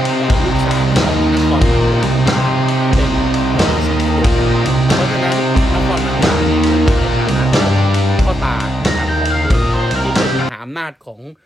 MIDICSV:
0, 0, Header, 1, 6, 480
1, 0, Start_track
1, 0, Key_signature, -3, "minor"
1, 0, Tempo, 657174
1, 216, Time_signature, 4, 2, 24, 8
1, 7663, End_track
2, 0, Start_track
2, 0, Title_t, "Lead electric guitar"
2, 0, Program_c, 0, 29
2, 6477, Note_on_c, 0, 82, 82
2, 6624, Note_off_c, 0, 82, 0
2, 6638, Note_on_c, 0, 79, 75
2, 6784, Note_off_c, 0, 79, 0
2, 6793, Note_on_c, 0, 77, 88
2, 6942, Note_off_c, 0, 77, 0
2, 6960, Note_on_c, 0, 75, 74
2, 7105, Note_off_c, 0, 75, 0
2, 7109, Note_on_c, 0, 72, 78
2, 7260, Note_off_c, 0, 72, 0
2, 7272, Note_on_c, 0, 70, 76
2, 7421, Note_off_c, 0, 70, 0
2, 7430, Note_on_c, 0, 67, 76
2, 7580, Note_off_c, 0, 67, 0
2, 7597, Note_on_c, 0, 65, 71
2, 7663, Note_off_c, 0, 65, 0
2, 7663, End_track
3, 0, Start_track
3, 0, Title_t, "Tonewheel organ"
3, 0, Program_c, 1, 16
3, 0, Note_on_c, 1, 60, 63
3, 0, Note_on_c, 1, 63, 64
3, 0, Note_on_c, 1, 67, 62
3, 0, Note_on_c, 1, 75, 66
3, 684, Note_off_c, 1, 60, 0
3, 687, Note_off_c, 1, 63, 0
3, 687, Note_off_c, 1, 75, 0
3, 688, Note_off_c, 1, 67, 0
3, 703, Note_on_c, 1, 75, 70
3, 704, Note_on_c, 1, 70, 71
3, 705, Note_on_c, 1, 63, 65
3, 1165, Note_off_c, 1, 63, 0
3, 1167, Note_off_c, 1, 75, 0
3, 1174, Note_on_c, 1, 63, 64
3, 1176, Note_on_c, 1, 75, 68
3, 1177, Note_off_c, 1, 70, 0
3, 1178, Note_on_c, 1, 60, 66
3, 1181, Note_on_c, 1, 67, 70
3, 2593, Note_off_c, 1, 63, 0
3, 2597, Note_off_c, 1, 75, 0
3, 2602, Note_on_c, 1, 63, 71
3, 2604, Note_on_c, 1, 70, 75
3, 2605, Note_off_c, 1, 60, 0
3, 2605, Note_on_c, 1, 75, 73
3, 2607, Note_off_c, 1, 67, 0
3, 3078, Note_off_c, 1, 63, 0
3, 3082, Note_on_c, 1, 60, 69
3, 3085, Note_off_c, 1, 75, 0
3, 3087, Note_off_c, 1, 70, 0
3, 3087, Note_on_c, 1, 63, 73
3, 3090, Note_on_c, 1, 67, 67
3, 3093, Note_on_c, 1, 75, 72
3, 4516, Note_off_c, 1, 60, 0
3, 4518, Note_off_c, 1, 63, 0
3, 4520, Note_off_c, 1, 67, 0
3, 4522, Note_off_c, 1, 75, 0
3, 4549, Note_on_c, 1, 63, 68
3, 4551, Note_on_c, 1, 70, 69
3, 4551, Note_on_c, 1, 75, 71
3, 5013, Note_off_c, 1, 63, 0
3, 5015, Note_off_c, 1, 75, 0
3, 5020, Note_off_c, 1, 70, 0
3, 5022, Note_on_c, 1, 63, 63
3, 5024, Note_on_c, 1, 67, 65
3, 5024, Note_on_c, 1, 75, 70
3, 5027, Note_on_c, 1, 60, 66
3, 5483, Note_off_c, 1, 67, 0
3, 5492, Note_on_c, 1, 67, 73
3, 5494, Note_on_c, 1, 62, 70
3, 5496, Note_off_c, 1, 63, 0
3, 5497, Note_off_c, 1, 75, 0
3, 5498, Note_off_c, 1, 60, 0
3, 5501, Note_on_c, 1, 74, 65
3, 5953, Note_off_c, 1, 67, 0
3, 5962, Note_on_c, 1, 67, 62
3, 5963, Note_on_c, 1, 75, 65
3, 5964, Note_on_c, 1, 60, 61
3, 5966, Note_on_c, 1, 63, 65
3, 5972, Note_off_c, 1, 62, 0
3, 5975, Note_off_c, 1, 74, 0
3, 6446, Note_off_c, 1, 67, 0
3, 6446, Note_off_c, 1, 75, 0
3, 6447, Note_off_c, 1, 60, 0
3, 6448, Note_off_c, 1, 63, 0
3, 6466, Note_on_c, 1, 63, 67
3, 6473, Note_on_c, 1, 70, 68
3, 6473, Note_on_c, 1, 75, 64
3, 6922, Note_off_c, 1, 63, 0
3, 6928, Note_off_c, 1, 75, 0
3, 6929, Note_on_c, 1, 67, 65
3, 6930, Note_on_c, 1, 60, 67
3, 6931, Note_on_c, 1, 63, 61
3, 6937, Note_on_c, 1, 75, 65
3, 6941, Note_off_c, 1, 70, 0
3, 7663, Note_off_c, 1, 60, 0
3, 7663, Note_off_c, 1, 63, 0
3, 7663, Note_off_c, 1, 67, 0
3, 7663, Note_off_c, 1, 75, 0
3, 7663, End_track
4, 0, Start_track
4, 0, Title_t, "Overdriven electric guitar"
4, 0, Program_c, 2, 29
4, 0, Note_on_c, 2, 60, 86
4, 0, Note_on_c, 2, 67, 93
4, 0, Note_on_c, 2, 72, 95
4, 211, Note_off_c, 2, 60, 0
4, 214, Note_off_c, 2, 67, 0
4, 214, Note_on_c, 2, 48, 84
4, 218, Note_off_c, 2, 72, 0
4, 218, Note_on_c, 2, 55, 89
4, 221, Note_on_c, 2, 60, 96
4, 690, Note_off_c, 2, 48, 0
4, 693, Note_off_c, 2, 55, 0
4, 694, Note_off_c, 2, 60, 0
4, 695, Note_on_c, 2, 51, 82
4, 698, Note_on_c, 2, 58, 83
4, 702, Note_on_c, 2, 63, 98
4, 1165, Note_off_c, 2, 58, 0
4, 1172, Note_off_c, 2, 51, 0
4, 1173, Note_on_c, 2, 58, 90
4, 1174, Note_off_c, 2, 63, 0
4, 1176, Note_on_c, 2, 65, 90
4, 1184, Note_on_c, 2, 70, 93
4, 1465, Note_off_c, 2, 58, 0
4, 1467, Note_off_c, 2, 65, 0
4, 1471, Note_off_c, 2, 70, 0
4, 1485, Note_on_c, 2, 48, 65
4, 1487, Note_on_c, 2, 55, 72
4, 1627, Note_off_c, 2, 48, 0
4, 1628, Note_off_c, 2, 55, 0
4, 1648, Note_on_c, 2, 60, 89
4, 1654, Note_on_c, 2, 67, 97
4, 1657, Note_on_c, 2, 72, 95
4, 2128, Note_off_c, 2, 60, 0
4, 2128, Note_on_c, 2, 48, 90
4, 2131, Note_off_c, 2, 67, 0
4, 2133, Note_off_c, 2, 72, 0
4, 2133, Note_on_c, 2, 55, 93
4, 2141, Note_on_c, 2, 60, 100
4, 2609, Note_off_c, 2, 48, 0
4, 2611, Note_off_c, 2, 55, 0
4, 2615, Note_off_c, 2, 60, 0
4, 2616, Note_on_c, 2, 51, 101
4, 2622, Note_on_c, 2, 58, 99
4, 2626, Note_on_c, 2, 63, 105
4, 3087, Note_off_c, 2, 58, 0
4, 3092, Note_off_c, 2, 51, 0
4, 3096, Note_on_c, 2, 58, 98
4, 3098, Note_off_c, 2, 63, 0
4, 3101, Note_on_c, 2, 65, 105
4, 3107, Note_on_c, 2, 70, 106
4, 3387, Note_off_c, 2, 58, 0
4, 3389, Note_off_c, 2, 65, 0
4, 3390, Note_on_c, 2, 48, 68
4, 3391, Note_on_c, 2, 55, 73
4, 3393, Note_off_c, 2, 70, 0
4, 3539, Note_off_c, 2, 48, 0
4, 3540, Note_off_c, 2, 55, 0
4, 3569, Note_on_c, 2, 60, 80
4, 3575, Note_on_c, 2, 67, 93
4, 3583, Note_on_c, 2, 72, 105
4, 4049, Note_off_c, 2, 60, 0
4, 4052, Note_off_c, 2, 67, 0
4, 4055, Note_on_c, 2, 48, 86
4, 4056, Note_off_c, 2, 72, 0
4, 4060, Note_on_c, 2, 55, 87
4, 4065, Note_on_c, 2, 60, 99
4, 4531, Note_off_c, 2, 48, 0
4, 4534, Note_off_c, 2, 55, 0
4, 4534, Note_on_c, 2, 51, 90
4, 4537, Note_off_c, 2, 60, 0
4, 4538, Note_on_c, 2, 58, 102
4, 4542, Note_on_c, 2, 63, 101
4, 5002, Note_off_c, 2, 58, 0
4, 5011, Note_off_c, 2, 51, 0
4, 5011, Note_on_c, 2, 58, 95
4, 5014, Note_off_c, 2, 63, 0
4, 5017, Note_on_c, 2, 65, 94
4, 5022, Note_on_c, 2, 70, 103
4, 5304, Note_off_c, 2, 58, 0
4, 5307, Note_off_c, 2, 65, 0
4, 5309, Note_off_c, 2, 70, 0
4, 5312, Note_on_c, 2, 48, 66
4, 5316, Note_on_c, 2, 55, 81
4, 5460, Note_off_c, 2, 48, 0
4, 5462, Note_off_c, 2, 55, 0
4, 5499, Note_on_c, 2, 55, 82
4, 5504, Note_on_c, 2, 62, 100
4, 5508, Note_on_c, 2, 67, 88
4, 5974, Note_off_c, 2, 55, 0
4, 5976, Note_off_c, 2, 62, 0
4, 5978, Note_off_c, 2, 67, 0
4, 7663, End_track
5, 0, Start_track
5, 0, Title_t, "Fingered electric bass"
5, 0, Program_c, 3, 33
5, 0, Note_on_c, 3, 48, 85
5, 188, Note_off_c, 3, 48, 0
5, 218, Note_on_c, 3, 36, 96
5, 669, Note_off_c, 3, 36, 0
5, 696, Note_on_c, 3, 39, 84
5, 1148, Note_off_c, 3, 39, 0
5, 1181, Note_on_c, 3, 46, 100
5, 1457, Note_off_c, 3, 46, 0
5, 1478, Note_on_c, 3, 36, 77
5, 1647, Note_off_c, 3, 36, 0
5, 1659, Note_on_c, 3, 48, 86
5, 2110, Note_off_c, 3, 48, 0
5, 2139, Note_on_c, 3, 36, 101
5, 2590, Note_off_c, 3, 36, 0
5, 2615, Note_on_c, 3, 39, 88
5, 3068, Note_off_c, 3, 39, 0
5, 3103, Note_on_c, 3, 46, 106
5, 3378, Note_off_c, 3, 46, 0
5, 3400, Note_on_c, 3, 36, 77
5, 3568, Note_off_c, 3, 36, 0
5, 3581, Note_on_c, 3, 48, 82
5, 4031, Note_off_c, 3, 48, 0
5, 4067, Note_on_c, 3, 36, 100
5, 4514, Note_off_c, 3, 36, 0
5, 4543, Note_on_c, 3, 39, 87
5, 4992, Note_off_c, 3, 39, 0
5, 5025, Note_on_c, 3, 46, 103
5, 5299, Note_off_c, 3, 46, 0
5, 5321, Note_on_c, 3, 36, 77
5, 5489, Note_off_c, 3, 36, 0
5, 5492, Note_on_c, 3, 43, 84
5, 5946, Note_off_c, 3, 43, 0
5, 5981, Note_on_c, 3, 36, 86
5, 6431, Note_off_c, 3, 36, 0
5, 6452, Note_on_c, 3, 39, 88
5, 6906, Note_off_c, 3, 39, 0
5, 6945, Note_on_c, 3, 46, 93
5, 7219, Note_off_c, 3, 46, 0
5, 7240, Note_on_c, 3, 36, 68
5, 7408, Note_off_c, 3, 36, 0
5, 7415, Note_on_c, 3, 48, 76
5, 7663, Note_off_c, 3, 48, 0
5, 7663, End_track
6, 0, Start_track
6, 0, Title_t, "Drums"
6, 37, Note_on_c, 9, 51, 64
6, 110, Note_off_c, 9, 51, 0
6, 217, Note_on_c, 9, 51, 90
6, 218, Note_on_c, 9, 36, 99
6, 290, Note_off_c, 9, 51, 0
6, 291, Note_off_c, 9, 36, 0
6, 517, Note_on_c, 9, 51, 70
6, 590, Note_off_c, 9, 51, 0
6, 699, Note_on_c, 9, 51, 91
6, 705, Note_on_c, 9, 38, 107
6, 772, Note_off_c, 9, 51, 0
6, 778, Note_off_c, 9, 38, 0
6, 998, Note_on_c, 9, 51, 61
6, 1004, Note_on_c, 9, 38, 27
6, 1071, Note_off_c, 9, 51, 0
6, 1077, Note_off_c, 9, 38, 0
6, 1179, Note_on_c, 9, 51, 91
6, 1180, Note_on_c, 9, 36, 105
6, 1252, Note_off_c, 9, 51, 0
6, 1253, Note_off_c, 9, 36, 0
6, 1479, Note_on_c, 9, 51, 66
6, 1552, Note_off_c, 9, 51, 0
6, 1659, Note_on_c, 9, 51, 86
6, 1665, Note_on_c, 9, 38, 119
6, 1732, Note_off_c, 9, 51, 0
6, 1738, Note_off_c, 9, 38, 0
6, 1960, Note_on_c, 9, 51, 61
6, 2033, Note_off_c, 9, 51, 0
6, 2140, Note_on_c, 9, 36, 99
6, 2141, Note_on_c, 9, 51, 95
6, 2213, Note_off_c, 9, 36, 0
6, 2214, Note_off_c, 9, 51, 0
6, 2438, Note_on_c, 9, 51, 66
6, 2511, Note_off_c, 9, 51, 0
6, 2622, Note_on_c, 9, 51, 91
6, 2628, Note_on_c, 9, 38, 116
6, 2695, Note_off_c, 9, 51, 0
6, 2701, Note_off_c, 9, 38, 0
6, 2919, Note_on_c, 9, 51, 62
6, 2992, Note_off_c, 9, 51, 0
6, 3098, Note_on_c, 9, 51, 102
6, 3100, Note_on_c, 9, 36, 114
6, 3171, Note_off_c, 9, 51, 0
6, 3173, Note_off_c, 9, 36, 0
6, 3400, Note_on_c, 9, 51, 71
6, 3473, Note_off_c, 9, 51, 0
6, 3579, Note_on_c, 9, 51, 98
6, 3584, Note_on_c, 9, 38, 110
6, 3652, Note_off_c, 9, 51, 0
6, 3657, Note_off_c, 9, 38, 0
6, 3883, Note_on_c, 9, 51, 72
6, 3956, Note_off_c, 9, 51, 0
6, 4064, Note_on_c, 9, 36, 97
6, 4068, Note_on_c, 9, 51, 98
6, 4137, Note_off_c, 9, 36, 0
6, 4141, Note_off_c, 9, 51, 0
6, 4361, Note_on_c, 9, 51, 73
6, 4434, Note_off_c, 9, 51, 0
6, 4545, Note_on_c, 9, 51, 100
6, 4550, Note_on_c, 9, 38, 109
6, 4618, Note_off_c, 9, 51, 0
6, 4623, Note_off_c, 9, 38, 0
6, 4845, Note_on_c, 9, 51, 66
6, 4851, Note_on_c, 9, 38, 30
6, 4918, Note_off_c, 9, 51, 0
6, 4924, Note_off_c, 9, 38, 0
6, 5023, Note_on_c, 9, 36, 109
6, 5025, Note_on_c, 9, 51, 88
6, 5096, Note_off_c, 9, 36, 0
6, 5098, Note_off_c, 9, 51, 0
6, 5319, Note_on_c, 9, 51, 70
6, 5392, Note_off_c, 9, 51, 0
6, 5501, Note_on_c, 9, 51, 94
6, 5506, Note_on_c, 9, 38, 114
6, 5574, Note_off_c, 9, 51, 0
6, 5579, Note_off_c, 9, 38, 0
6, 5800, Note_on_c, 9, 51, 65
6, 5873, Note_off_c, 9, 51, 0
6, 5981, Note_on_c, 9, 51, 88
6, 5982, Note_on_c, 9, 36, 99
6, 6054, Note_off_c, 9, 51, 0
6, 6055, Note_off_c, 9, 36, 0
6, 6282, Note_on_c, 9, 51, 62
6, 6355, Note_off_c, 9, 51, 0
6, 6462, Note_on_c, 9, 51, 90
6, 6468, Note_on_c, 9, 38, 109
6, 6535, Note_off_c, 9, 51, 0
6, 6541, Note_off_c, 9, 38, 0
6, 6759, Note_on_c, 9, 51, 63
6, 6832, Note_off_c, 9, 51, 0
6, 6941, Note_on_c, 9, 36, 102
6, 6941, Note_on_c, 9, 51, 93
6, 7014, Note_off_c, 9, 36, 0
6, 7014, Note_off_c, 9, 51, 0
6, 7237, Note_on_c, 9, 51, 70
6, 7310, Note_off_c, 9, 51, 0
6, 7416, Note_on_c, 9, 51, 96
6, 7422, Note_on_c, 9, 38, 113
6, 7489, Note_off_c, 9, 51, 0
6, 7495, Note_off_c, 9, 38, 0
6, 7663, End_track
0, 0, End_of_file